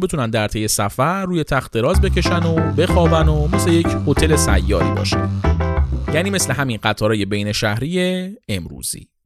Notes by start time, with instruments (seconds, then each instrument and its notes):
1.94 fingered electric bass C2, bombo low, bombo rim, long guiro
2.25 fingered electric bass G2, clean electric guitar E4 G4 C5, bombo rim, high conga, short guiro
2.42 bombo rim, short guiro
2.57 fingered electric bass G2, clean electric guitar E4 G4 A4, bombo rim, low conga, long guiro
2.89 fingered electric bass E2, clean electric guitar E4 G4 C5, bombo low, bombo rim, high conga, short guiro
3.05 clean electric guitar E4 G4 D5, bombo rim, short guiro
3.21 fingered electric bass C2, bombo low, bombo rim, long guiro
3.53 fingered electric bass G2, clean electric guitar E4 G4 C5, bombo rim, high conga, short guiro
3.69 bombo rim, short guiro
3.85 fingered electric bass G2, clean electric guitar E4 G4 D5, bombo rim, low conga, long guiro
4.17 fingered electric bass E2, clean electric guitar E4 G4 A4, bombo low, bombo rim, high conga, low conga, short guiro
4.32 clean electric guitar E4 G4 C5, bombo rim, short guiro
4.49 fingered electric bass C2, bombo low, bombo rim, low conga, long guiro
4.80 fingered electric bass G2, clean electric guitar E4 G4 C5, bombo rim, high conga, short guiro
4.97 bombo rim, short guiro
5.12 fingered electric bass G2, clean electric guitar E4 G4 D5, bombo rim, low conga, long guiro
5.44 fingered electric bass E2, clean electric guitar E4 G4 A4, bombo low, bombo rim, high conga, low conga, short guiro
5.60 clean electric guitar E4 G4 C5, bombo rim, short guiro
5.76 fingered electric bass C2, bombo low, bombo rim, long guiro
5.92 high conga
6.08 fingered electric bass G2, clean electric guitar E4 G4 B4, bombo rim, high conga, short guiro
6.24 bombo rim, short guiro
6.40 fingered electric bass G2, clean electric guitar E4 G4 C5, bombo rim, long guiro
6.51 low conga
6.62 low conga
6.72 fingered electric bass E2, clean electric guitar E4 G4 C5, bombo low, bombo rim, short guiro
6.83 low conga
6.88 clean electric guitar E4 G4 C5, bombo rim, short guiro
6.94 low conga